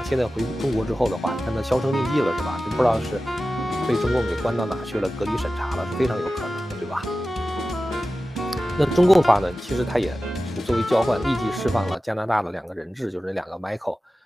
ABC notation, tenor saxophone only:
X:1
M:4/4
L:1/16
Q:"Swing" 1/4=181
K:Db
V:1 name="Tenor saxophone"
z12 z2 C2 | D6 E2 F4 E4- | E2 z4 F2 G6 A2 | B4 A6 z4 E2 |
F6 G2 A4 F3 z | z4 A2 G6 _F2 =F2 | z4 G2 F6 E2 F2 | z16 |
=A2 G2 _A2 F2 G2 =A,2 D2 G2 |]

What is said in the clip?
现在回中国之后的话，你看他销声匿迹了，是吧？就不知道是被中共给关到哪儿去了，隔离审查了，是非常有可能的，对吧？那中共的话呢，其实他也。就是作为交换，立即释放了加拿大的两个人质，就是那两个 Michael，